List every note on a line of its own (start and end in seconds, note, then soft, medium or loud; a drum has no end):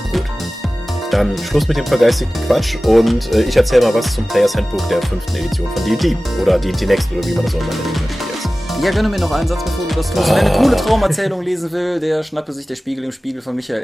0.00 0.64 A3 medium
0.00 1.33 C4 medium
0.00 1.33 D5 medium
0.00 8.46 A#5 medium
0.00 8.46 A#6 medium
0.04 0.34 F1 medium
0.04 tambourine medium
0.15 0.26 A#2 medium
0.15 0.26 D4 medium
0.15 0.26 A4 medium
0.15 0.26 A#4 medium
0.15 0.26 F5 medium
0.15 kick loud
0.15 clap loud
0.15 tambourine soft
0.29 0.41 A#2 medium
0.29 0.41 D4 medium
0.29 0.41 A4 medium
0.29 0.41 A#4 medium
0.29 0.41 C5 medium
0.40 0.49 F2 loud
0.40 open hi-hat medium
0.40 tambourine loud
0.53 tambourine medium
0.64 0.73 F2 medium
0.64 0.85 F3 medium
0.64 0.85 D#4 medium
0.64 2.35 D#4 medium
0.64 0.85 F4 medium
0.64 0.85 A#4 medium
0.64 0.85 C5 loud
0.64 kick loud
0.64 tambourine soft
0.88 0.98 F2 medium
0.88 1.00 F3 medium
0.88 1.00 D#4 medium
0.88 1.00 F4 medium
0.88 1.00 A#4 medium
0.88 1.00 D5 loud
0.88 open hi-hat loud
0.88 tambourine medium
1.01 1.14 F3 medium
1.01 1.14 D#4 medium
1.01 1.14 F4 medium
1.01 1.14 A#4 medium
1.01 1.14 C5 medium
1.01 tambourine medium
1.12 1.22 F2 medium
1.12 3.13 A#4 medium
1.12 kick loud
1.12 clap loud
1.12 tambourine soft
1.27 7.14 F5 medium
1.37 1.46 F2 loud
1.37 open hi-hat medium
1.37 tambourine medium
1.51 1.58 F1 medium
1.51 tambourine soft
1.62 kick loud
1.62 tambourine soft
1.75 1.96 F3 medium
1.75 1.96 D#4 medium
1.75 1.96 F4 medium
1.75 1.96 A#4 medium
1.75 1.96 C5 loud
1.86 1.95 C2 loud
1.86 open hi-hat loud
1.86 tambourine medium
1.99 2.21 F3 medium
1.99 2.21 D#4 medium
1.99 2.21 F4 medium
1.99 2.21 A#4 medium
1.99 2.21 C5 medium
1.99 tambourine medium
2.10 kick loud
2.10 clap loud
2.10 tambourine soft
2.24 2.31 F2 medium
2.35 2.52 D#2 medium
2.35 2.49 D#3 loud
2.35 4.30 D4 loud
2.35 2.49 D#4 medium
2.35 2.49 F4 medium
2.35 2.49 G4 medium
2.35 2.49 D5 loud
2.35 open hi-hat medium
2.35 tambourine medium
2.49 5.09 G4 medium
2.49 tambourine medium
2.59 2.68 D#2 loud
2.59 2.80 D#3 medium
2.59 2.80 D#4 medium
2.59 2.80 F4 medium
2.59 2.80 G4 medium
2.59 2.80 D5 loud
2.59 kick loud
2.59 tambourine soft
2.84 2.93 D#2 medium
2.84 2.95 D#3 medium
2.84 2.95 D#4 medium
2.84 2.95 F4 medium
2.84 2.95 G4 medium
2.84 2.95 D#5 loud
2.84 kick medium
2.84 open hi-hat loud
2.84 tambourine medium
2.97 3.09 D#3 medium
2.97 3.09 D#4 medium
2.97 3.09 F4 medium
2.97 3.09 G4 medium
2.97 3.09 D5 medium
2.97 tambourine medium
3.08 3.17 D#2 medium
3.08 kick loud
3.08 clap loud
3.32 3.41 D#2 medium
3.32 open hi-hat medium
3.32 tambourine medium
3.46 3.58 D#1 medium
3.46 tambourine medium
3.57 3.66 A#1 medium
3.57 kick loud
3.57 tambourine soft
3.70 3.91 D#3 medium
3.70 3.91 D#4 medium
3.70 3.91 F4 medium
3.70 3.91 G4 medium
3.70 3.91 D5 loud
3.70 clap soft
3.81 open hi-hat loud
3.81 tambourine medium
3.95 4.16 D#3 medium
3.95 4.16 D#4 medium
3.95 4.16 F4 medium
3.95 4.16 G4 medium
3.95 4.16 D5 medium
3.95 tambourine soft
4.05 kick loud
4.05 clap loud
4.05 tambourine soft
4.19 4.26 G2 loud
4.30 4.45 F3 medium
4.30 6.25 D#4 medium
4.30 4.45 D#4 medium
4.30 4.45 F4 medium
4.30 4.45 A#4 medium
4.30 4.45 C5 loud
4.30 open hi-hat medium
4.30 tambourine medium
4.43 tambourine medium
4.54 4.63 F2 medium
4.54 4.76 F3 medium
4.54 4.76 D#4 medium
4.54 4.76 F4 medium
4.54 4.76 A#4 medium
4.54 4.76 C5 loud
4.54 kick loud
4.54 tambourine soft
4.74 6.25 A#4 medium
4.78 4.88 F2 medium
4.78 4.90 F3 medium
4.78 4.90 D#4 medium
4.78 4.90 F4 medium
4.78 4.90 A#4 medium
4.78 4.90 D5 loud
4.78 open hi-hat loud
4.78 tambourine medium
4.92 5.05 F3 medium
4.92 5.05 D#4 medium
4.92 5.05 F4 medium
4.92 5.05 A#4 medium
4.92 5.05 C5 loud
4.92 tambourine medium
5.03 5.12 F2 medium
5.03 kick loud
5.03 clap loud
5.03 tambourine soft
5.28 5.36 F2 loud
5.28 open hi-hat medium
5.28 tambourine medium
5.41 5.48 F1 medium
5.41 tambourine soft
5.52 kick loud
5.52 tambourine soft
5.65 5.87 F3 medium
5.65 5.87 D#4 medium
5.65 5.87 F4 medium
5.65 5.87 A#4 medium
5.65 5.87 C5 loud
5.76 5.85 C2 loud
5.76 open hi-hat loud
5.76 tambourine medium
5.90 6.11 F3 medium
5.90 6.11 D#4 medium
5.90 6.11 F4 medium
5.90 6.11 A#4 medium
5.90 6.11 C5 medium
5.90 tambourine soft
6.01 kick loud
6.01 clap loud
6.01 tambourine soft
6.14 6.21 F2 medium
6.25 6.42 A#1 medium
6.25 6.40 A#2 medium
6.25 9.14 C4 medium
6.25 6.40 D4 medium
6.25 6.40 A4 medium
6.25 6.40 A#4 medium
6.25 6.40 C5 loud
6.25 open hi-hat medium
6.25 tambourine medium
6.39 tambourine soft
6.50 6.58 A#1 loud
6.50 6.71 A#2 medium
6.50 6.71 D4 medium
6.50 6.71 A4 medium
6.50 6.71 A#4 medium
6.50 6.71 C5 loud
6.50 kick loud
6.50 tambourine soft
6.74 6.83 A#1 medium
6.74 6.85 A#2 medium
6.74 6.85 D4 medium
6.74 6.85 A4 medium
6.74 6.85 A#4 medium
6.74 6.85 D5 loud
6.74 kick medium
6.74 open hi-hat loud
6.74 tambourine medium
6.82 8.45 A3 medium
6.87 7.00 A#2 medium
6.87 7.00 D4 medium
6.87 7.00 A4 medium
6.87 7.00 A#4 medium
6.87 7.00 C5 medium
6.87 tambourine soft
6.98 7.07 A#1 medium
6.98 kick loud
6.98 clap loud
6.98 tambourine soft
7.07 9.14 D5 medium
7.23 7.32 A#1 loud
7.23 open hi-hat medium
7.23 tambourine medium
7.36 7.49 A#2 medium
7.36 tambourine soft
7.47 7.56 F2 medium
7.47 kick loud
7.47 snare medium
7.47 tambourine soft
7.47 reverse cymbal medium
7.60 7.82 A#2 loud
7.60 7.82 D4 medium
7.60 7.82 A4 medium
7.60 7.82 A#4 medium
7.60 7.82 C5 loud
7.60 snare medium
7.71 snare medium
7.71 open hi-hat medium
7.71 tambourine medium
7.85 8.06 A#2 medium
7.85 8.06 D4 medium
7.85 8.06 A4 medium
7.85 8.06 A#4 medium
7.85 8.06 C5 medium
7.85 snare medium
7.85 tambourine medium
7.96 8.11 A#2 medium
7.96 kick loud
7.96 snare medium
7.96 clap loud
8.09 8.17 F2 loud
8.09 snare medium
8.20 8.35 D4 loud
8.20 8.35 A4 medium
8.20 8.35 A#4 medium
8.20 8.35 C5 loud
8.20 snare loud
8.20 open hi-hat medium
8.20 tambourine medium
8.34 snare medium
8.34 tambourine soft
8.45 8.54 F2 loud
8.45 8.66 F3 medium
8.45 10.15 D#4 medium
8.45 8.66 D#4 medium
8.45 8.66 F4 medium
8.45 8.66 A#4 medium
8.45 8.66 C5 loud
8.45 11.07 D5 medium
8.45 11.07 D6 medium
8.45 kick loud
8.45 tambourine soft
8.45 crash loud
8.45 impact medium
8.69 8.78 F2 medium
8.69 8.81 F3 medium
8.69 8.81 D#4 medium
8.69 8.81 F4 medium
8.69 8.81 A#4 medium
8.69 8.81 D5 loud
8.69 open hi-hat loud
8.69 tambourine medium
8.82 8.95 F3 medium
8.82 8.95 D#4 medium
8.82 8.95 F4 medium
8.82 8.95 A#4 medium
8.82 8.95 C5 loud
8.82 tambourine medium
8.93 9.02 F2 medium
8.93 kick loud
8.93 clap loud
8.93 tambourine soft
9.00 10.94 A#4 medium
9.18 9.27 F2 loud
9.18 11.07 F5 medium
9.18 open hi-hat medium
9.18 tambourine medium
9.31 9.39 F1 medium
9.31 tambourine medium
9.41 kick loud
9.41 tambourine soft
9.56 9.77 F3 medium
9.56 9.77 D#4 medium
9.56 9.77 F4 medium
9.56 9.77 A#4 medium
9.56 9.77 C5 loud
9.67 9.76 C2 loud
9.67 open hi-hat loud
9.67 tambourine medium
9.80 tambourine medium
9.91 10.01 D#3 medium
9.91 10.01 D#4 medium
9.91 10.01 F4 medium
9.91 10.01 A#4 medium
9.91 10.01 D#5 loud
9.91 kick loud
9.91 clap loud
10.04 10.12 F2 medium
10.04 10.14 D#3 medium
10.04 10.14 D#4 medium
10.04 10.14 F4 medium
10.04 10.14 A#4 medium
10.04 10.14 C5 loud
10.15 10.32 D#2 medium
10.15 11.07 D4 medium
10.15 open hi-hat medium
10.15 tambourine medium
10.29 tambourine medium
10.35 11.07 G4 medium
10.40 10.49 D#2 medium
10.40 10.61 D#3 medium
10.40 10.61 D#4 medium
10.40 10.61 F4 medium
10.40 10.61 G4 medium
10.40 10.61 D5 loud
10.40 kick loud
10.40 tambourine soft
10.64 10.73 D#2 medium
10.64 10.76 D#3 medium
10.64 10.76 D#4 medium
10.64 10.76 F4 medium
10.64 10.76 G4 medium
10.64 10.76 D#5 loud
10.64 kick medium
10.64 open hi-hat loud
10.64 tambourine medium
10.77 10.90 D#3 medium
10.77 10.90 D#4 medium
10.77 10.90 F4 medium
10.77 10.90 G4 medium
10.77 10.90 D5 loud
10.77 tambourine medium
10.89 10.97 D#2 medium
10.89 kick loud
10.89 clap loud
10.89 tambourine soft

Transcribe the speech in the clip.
Gut. Dann Schluss mit dem vergeistigten Quatsch und äh, ich erzähle mal was zum Players Handbook der fünften Edition von D&D. Oder D&D Next oder wie man das auch immer nennen möchte jetzt. Ja, gönne mir noch einen Satz, bevor du das tust. Oh. Wer eine coole Traumerzählung lesen will, der schnappe sich der Spiegel im Spiegel von Michael